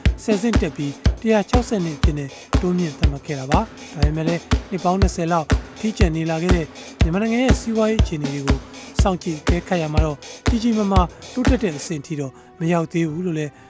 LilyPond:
\new DrumStaff \with { instrumentName = "Drums" } \drummode { \time 4/4 \tempo 4 = 121 <hh bd>16 hh16 <hho sn>16 hh16 <hc hh bd sn>16 hh16 hho16 hh16 <hh bd>16 hh16 hho16 hh16 <hc hh bd sn>16 hh16 hho16 hh16 | <hh bd>16 hh16 hho16 hh16 <hc hh bd sn>16 hh16 hho16 hh16 <hh bd>16 hh16 hho16 hh16 <hc bd sn>16 hh16 hho16 hh16 | <hh bd>16 hh16 <hho sn>16 hh16 <hc bd sn>16 hh16 hho16 hh16 <hh bd>16 hh16 hho16 hh16 <hc hh bd sn>16 hh16 hho16 hh16 | <hh bd>16 hh16 hho16 hh16 <hc hh bd sn>16 hh16 hho16 hh16 <hh bd>16 hh16 hho16 hh16 <hc hh bd sn>16 hh16 hho16 hh16 |
<hh bd>16 hh16 <hho sn>16 hh16 <hc bd sn>16 hh16 hho16 hh16 <hh bd>16 hh16 hho16 hh16 <hc hh bd sn>16 hh16 hho16 hh16 | <hh bd>16 hh16 hho16 hh16 <hc hh bd sn>16 hh16 hho16 hh16 <hh bd>16 hh16 hho16 hh16 <hc hh bd sn>16 hh16 hho16 hh16 | }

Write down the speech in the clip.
ဆယ်ဆင့်တက်ပြီး 160နှစ်အဖြစ်နဲ့တိုးမြင့်သတ်မှတ်ခဲ့တာပါ။ ဒါပေမဲ့လည်းနှစ်ပေါင်း20လောက်အထီးကျန်နေလာခဲ့တဲ့ မြန်မာနိုင်ငံရဲ့စီးပွားရေးအခြေအနေတွေကိုစောင့်ကြည့်ခဲခတ်ရမှာတော့ကြီးကြီးမားမားတိုးတက်တဲ့အဆင့်ထိတော့မရောက်သေးဘူးလို့လည်း